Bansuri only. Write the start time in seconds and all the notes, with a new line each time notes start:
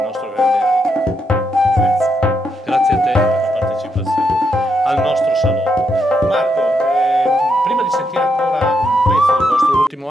0.38 G5
0.61 F#5
0.84 F#5
0.88 E5
1.54 G5
1.76 F#5
2.00 E5
2.70 G5
2.93 F#5 G5
3.16 D#5
3.28 E5
4.06 A5
4.53 G5
4.65 F#5 G5
4.98 E5
5.67 F#5
5.90 E5
6.01 D5
6.35 E5
6.81 F#5
7.27 G5
7.39 A5
7.50 B5
8.18 G5
8.63 A5
8.85 B5
9.07 D6
9.40 E6
9.51 D6
9.74 C6